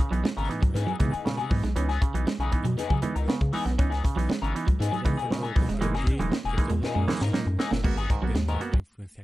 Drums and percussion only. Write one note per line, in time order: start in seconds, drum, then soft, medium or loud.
0.00 muted conga soft
0.13 closed hi-hat medium
0.25 snare medium
0.25 high conga medium
0.38 closed hi-hat soft
0.51 closed hi-hat medium
0.63 kick loud
0.63 closed hi-hat medium
0.75 snare soft
0.75 closed hi-hat medium
0.75 muted conga medium
0.88 closed hi-hat soft
1.00 kick medium
1.00 closed hi-hat medium
1.00 muted conga medium
1.00 low conga medium
1.14 closed hi-hat medium
1.26 snare loud
1.26 high conga medium
1.40 closed hi-hat soft
1.51 kick loud
1.51 open hi-hat medium
1.51 high conga medium
1.64 snare soft
1.64 closed hi-hat medium
1.76 closed hi-hat loud
1.76 muted conga medium
1.89 snare soft
1.89 closed hi-hat soft
2.02 kick loud
2.02 closed hi-hat medium
2.15 closed hi-hat medium
2.27 snare medium
2.27 high conga medium
2.40 closed hi-hat soft
2.52 kick medium
2.52 closed hi-hat medium
2.65 closed hi-hat medium
2.78 snare soft
2.78 closed hi-hat medium
2.78 muted conga medium
2.90 kick medium
2.90 closed hi-hat soft
3.02 closed hi-hat medium
3.02 muted conga medium
3.02 low conga medium
3.16 closed hi-hat soft
3.28 snare loud
3.28 high conga medium
3.41 kick loud
3.41 closed hi-hat soft
3.53 open hi-hat medium
3.53 high conga medium
3.67 snare soft
3.67 closed hi-hat soft
3.79 kick loud
3.79 closed hi-hat medium
3.79 muted conga soft
3.92 snare soft
3.92 closed hi-hat soft
4.04 kick loud
4.04 closed hi-hat medium
4.04 muted conga soft
4.19 closed hi-hat medium
4.30 snare loud
4.30 high conga medium
4.44 closed hi-hat soft
4.56 closed hi-hat medium
4.68 kick loud
4.68 closed hi-hat medium
4.80 snare soft
4.80 closed hi-hat loud
4.80 muted conga medium
4.93 closed hi-hat soft
5.04 kick medium
5.04 closed hi-hat medium
5.04 muted conga medium
5.04 low conga medium
5.19 closed hi-hat soft
5.31 snare loud
5.31 high conga medium
5.45 closed hi-hat soft
5.56 kick loud
5.56 open hi-hat medium
5.56 high conga medium
5.70 snare soft
5.70 closed hi-hat medium
5.82 closed hi-hat medium
5.82 muted conga medium
5.95 snare soft
5.95 closed hi-hat soft
6.07 kick loud
6.07 closed hi-hat medium
6.20 closed hi-hat medium
6.32 snare loud
6.32 high conga medium
6.46 closed hi-hat soft
6.58 kick medium
6.58 closed hi-hat medium
6.70 closed hi-hat medium
6.83 snare medium
6.83 muted conga medium
7.08 snare medium
7.08 muted conga medium
7.08 low conga medium
7.21 snare medium
7.33 snare loud
7.33 high conga medium
7.59 snare loud
7.59 high conga medium
7.73 snare loud
7.84 kick loud
7.84 crash loud
7.97 closed hi-hat soft
8.10 kick medium
8.10 closed hi-hat medium
8.35 snare loud
8.35 closed hi-hat medium
8.48 closed hi-hat medium
8.61 closed hi-hat medium
8.74 kick medium